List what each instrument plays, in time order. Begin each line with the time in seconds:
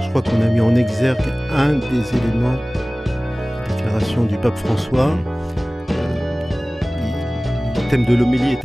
Already playing: fingered electric bass F#2, tonewheel organ C#4 D#4 A4, upright piano D#4 F#4 A4 C#5
0.25 fingered electric bass F#2, clean electric guitar B2 D#3 A3 C#4, upright piano D#4 F#4 A4 C#5, lead electric guitar D#5, snare, closed hi-hat
0.57 upright piano D#4 F#4 A4 B4
0.88 upright piano D#4 F#4 A4 C#5, closed hi-hat
1.18 fingered electric bass B1, tonewheel organ A3 C#4 D#4, upright piano D#4 F#4 A4 C#5, lead electric guitar B4, kick, closed hi-hat
1.50 upright piano D#4 F#4 A4 C#5
1.81 upright piano D#4 F#4 A4 B4, closed hi-hat
2.12 fingered electric bass B1, clean electric guitar B2 D#3 A3 C#4, upright piano D#4 F#4 A4 D#5, snare, closed hi-hat
2.44 upright piano D#4 F#4 A4 C#5
2.74 upright piano D#4 F#4 A4 C#5, kick, snare, closed hi-hat
3.06 fingered electric bass B1, upright piano D#4 F#4 A4 C#5, kick, closed hi-hat
3.38 upright piano D#4 F#4 A4 D#5
3.69 fingered electric bass F#2, upright piano D#4 F#4 A4 C#5, closed hi-hat
4.00 fingered electric bass F#2, clean electric guitar B2 D#3 A3 C#4, upright piano D#4 F#4 A4 C#5, snare, closed hi-hat
4.33 upright piano D#4 F#4 A4 C#5
4.63 upright piano D#4 F#4 A4 C#5, snare
4.78 floor tom
4.94 fingered electric bass E2, clean electric guitar E3 G#3 D4 F#4, upright piano D4 F#4 G#4 B4, tonewheel organ D4 F#4 G#4, kick, closed hi-hat
5.25 upright piano D4 F#4 G#4 B4
5.57 upright piano D4 F#4 G#4 B4, kick, closed hi-hat
5.88 fingered electric bass E2, clean electric guitar E3 G#3 D4 F#4, upright piano D4 F#4 G#4 B4, lead electric guitar D5, snare, closed hi-hat
6.20 upright piano D4 F#4 G#4 B4
6.50 upright piano D4 F#4 G#4 B4, lead electric guitar C#5, kick, closed hi-hat
6.81 fingered electric bass E2, upright piano D4 F#4 G#4 B4, lead electric guitar E5, kick, closed hi-hat
7.13 upright piano D4 F#4 G#4 B4
7.44 fingered electric bass B1, upright piano D4 F#4 G#4 D5, lead electric guitar E5, closed hi-hat
7.75 fingered electric bass B1, clean electric guitar E3 G#3 D4 F#4, upright piano D4 F#4 G#4 B4, lead electric guitar F#5, snare, closed hi-hat
8.07 upright piano D4 F#4 G#4 C#5
8.37 upright piano D4 F#4 G#4 B4, snare, closed hi-hat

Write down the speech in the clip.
je crois qu'on a mis en exergue un des éléments les déclarations du pape François. Mm. Euh, il- le thème de l'homélie est